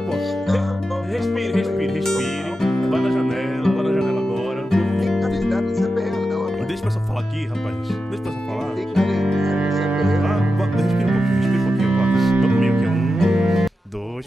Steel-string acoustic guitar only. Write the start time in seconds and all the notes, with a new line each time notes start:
Already playing: G2 G3 A#3 D4 A4
0.11 D4
0.46 G2
0.82 F4
1.18 A#3
1.53 G3
1.88 G4
2.05 A#4
2.24 F4
2.59 C3 G3 C4 E4 G4
2.95 E4
3.31 C4
3.65 G3
4.01 A4
4.36 E4
4.71 G2 G3 A#3 F4 A#4
5.07 F4
5.42 A#3
5.77 G3
6.13 A#4
6.48 F4
6.83 A2
7.20 E4
7.55 C4
7.89 A3
8.25 A4
8.61 E4
8.95 G2 G3 A#3 F4 A#4
9.32 F4
10.02 G2
10.37 A2
10.72 A#2
11.08 C3
11.45 E4
11.79 C4
12.14 C3
12.50 A#2
12.85 A2
13.20 G2 G3 A#3 F4 A#4
13.56 F4